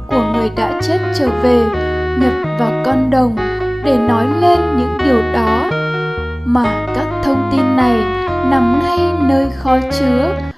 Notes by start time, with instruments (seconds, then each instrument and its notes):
0.10 picked electric bass G#1, tenor saxophone D#4, grand piano G#4
0.34 tenor saxophone D#4, grand piano F#4
0.57 grand piano D#4, tenor saxophone F4
0.80 picked electric bass G#2, tenor saxophone F#4
1.04 grand piano F4
1.27 picked electric bass D#2, grand piano F4, tenor saxophone G#4
1.74 picked electric bass D#2, grand piano D#4, tenor saxophone F#4
2.20 grand piano C#4, tenor saxophone F#4
2.44 picked electric bass D#3, grand piano D#4, tenor saxophone D#4
2.67 grand piano F#4
2.91 picked electric bass A1
3.37 picked electric bass G#1, tenor saxophone F#4, grand piano G#4
3.60 tenor saxophone F#4, grand piano F#4
3.83 grand piano D#4, tenor saxophone G#4
4.07 picked electric bass G#2
4.31 grand piano F4
4.41 tenor saxophone G#4
4.54 picked electric bass D#2, grand piano F4
4.99 picked electric bass D#2, grand piano D#4, tenor saxophone F#4
5.47 grand piano C#4, tenor saxophone F#4
5.70 picked electric bass D#3, grand piano D#4, tenor saxophone A#4
5.94 grand piano F#4
6.17 picked electric bass D#2
6.64 picked electric bass G#1, tenor saxophone D#4, grand piano G#4
6.87 tenor saxophone D#4, grand piano F#4
7.11 grand piano D#4, tenor saxophone F4
7.34 picked electric bass G#2
7.57 tenor saxophone D#4, grand piano F4
7.80 picked electric bass F#1, tenor saxophone F#4, grand piano F5
8.27 picked electric bass F1, grand piano D#4, tenor saxophone F4
8.74 grand piano C#4
8.97 picked electric bass F2, grand piano D#4
9.20 grand piano F4
9.44 picked electric bass C2
9.67 tenor saxophone C4
9.89 picked electric bass D#2, tenor saxophone C#4, grand piano C#4
10.37 grand piano C#4